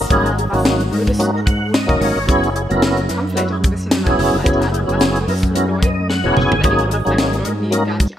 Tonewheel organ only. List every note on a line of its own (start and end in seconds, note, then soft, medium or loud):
0.11 0.32 F#3 loud
0.11 0.32 A#3 medium
0.11 0.32 C#4 medium
0.11 0.32 D#4 medium
0.11 0.33 G#4 loud
0.37 0.44 D#4 soft
0.37 0.45 G#4 soft
0.52 0.83 F#3 medium
0.52 0.83 A#3 medium
0.52 0.83 C#4 medium
0.52 0.83 D#4 medium
0.52 0.84 F#4 medium
0.92 0.99 D#4 soft
0.92 1.00 A#4 soft
1.19 1.30 F#3 medium
1.19 1.31 A#3 medium
1.19 1.31 C#4 medium
1.19 1.31 D#4 medium
1.19 1.31 F#4 medium
1.34 1.40 D#4 soft
1.34 1.40 A#4 soft
1.46 1.71 F#5 medium
1.73 1.99 D#5 medium
1.86 2.18 F#3 medium
1.86 2.18 A#3 medium
1.86 2.19 C#4 medium
1.86 2.19 D#4 medium
1.86 2.19 A#4 medium
2.01 2.26 C#5 medium
2.27 2.49 F#3 loud
2.27 2.49 B3 medium
2.27 2.50 C#4 medium
2.27 2.50 E4 medium
2.27 2.50 G#4 loud
2.54 2.62 E4 soft
2.54 2.63 G#4 soft
2.69 3.01 F#3 medium
2.69 3.01 B3 medium
2.69 3.01 C#4 medium
2.69 3.01 E4 medium
2.69 3.02 A#4 medium
3.08 3.16 E4 soft
3.08 3.18 B4 soft
3.36 3.48 F#3 medium
3.36 3.48 B3 medium
3.36 3.49 C#4 medium
3.36 3.49 E4 medium
3.36 3.49 F#4 medium
3.50 3.57 E4 soft
3.50 3.58 G#4 soft
4.05 4.37 F#3 medium
4.05 4.37 B3 medium
4.05 4.37 C#4 medium
4.05 4.37 E4 medium
4.05 4.37 G#4 medium
4.44 4.66 F#3 medium
4.44 4.67 B3 medium
4.44 4.67 C#4 medium
4.44 4.67 E4 loud
4.44 4.67 G#4 loud
4.72 4.80 E4 soft
4.72 4.81 G#4 soft
4.87 5.18 F#3 medium
4.87 5.19 B3 medium
4.87 5.19 C#4 medium
4.87 5.19 E4 medium
4.87 5.19 G#4 medium
5.27 5.34 E4 soft
5.27 5.35 A#4 soft
5.54 5.66 F#3 medium
5.54 5.66 B3 medium
5.54 5.66 C#4 medium
5.54 5.66 E4 medium
5.54 5.67 A#4 medium
5.69 5.75 E4 soft
5.69 5.76 G#4 soft
5.83 6.08 D#5 medium
6.09 6.35 F#5 medium
6.24 6.55 F#3 medium
6.24 6.55 B3 medium
6.24 6.55 C#4 medium
6.24 6.55 E4 medium
6.24 6.56 G#4 medium
6.36 6.62 G#5 medium
6.64 6.85 F#3 loud
6.64 6.85 A#3 loud
6.64 6.85 C#4 medium
6.64 6.86 D#4 medium
6.64 6.86 G#4 loud
6.91 6.98 D#4 soft
6.91 6.99 G#4 soft
7.05 7.36 F#3 medium
7.05 7.36 A#3 medium
7.05 7.36 C#4 medium
7.05 7.37 D#4 medium
7.05 7.37 G#4 medium
7.44 7.52 D#4 soft
7.44 7.53 A#4 soft
7.71 7.83 F#3 medium
7.71 7.83 A#3 medium
7.71 7.83 C#4 medium
7.71 7.84 D#4 medium
7.71 7.84 A#4 medium
7.87 7.93 D#4 soft
7.87 7.94 G#4 soft